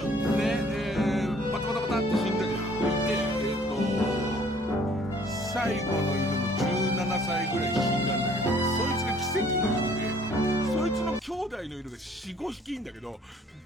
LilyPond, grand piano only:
\new Staff \with { instrumentName = "Grand piano" } { \clef bass \time 4/4 \key d \dorian \tempo 4 = 128 <cis, cis e a cis' g'>8 <cis, cis e a cis' g'>4. <cis, cis e a cis' g'>2 | <d, d f a d' a'>8 <a,, a, f a d' a'>4. <d, d f a d' a'>2 | <g,, g, d a b g'>8 <d, d a b g'>4. <g,, g, d a b g'>2 | <c, c d g c' g'>8 <g,, g, d g c' g'>4. <c, c d g c' g'>2 |
<f, c f a f'>8 <c, c f a f'>4. <f, c f a f'>2 | <d, d fis a fis'>8 <a,, a, d fis a fis'>4. <d, d fis a fis'>2 | }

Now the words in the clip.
ね、えー、パタパタパタって死んだじゃん。でいて、えっ、ー、と、最後の犬も17歳ぐらい死んだんだけど、そいつが奇跡の犬で、そいつの兄弟の犬が4、5匹いんだけど、